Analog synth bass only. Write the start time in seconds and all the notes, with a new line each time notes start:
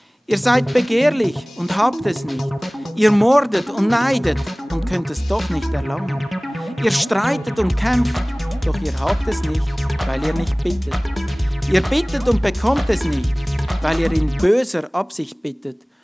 4.24 C#2
4.70 G#1
5.16 C#2
5.39 C#2
5.62 C#2
7.93 C#2
8.39 G#1
8.86 C#2
9.09 C#2
9.32 C#2
9.78 C#2
10.24 G#1
10.70 C#2
10.93 C#2
11.16 C#2
11.62 C#2
12.09 G#1
12.55 C#2
12.78 C#2
13.01 C#2
13.47 C#2
13.93 G#1
14.39 C#2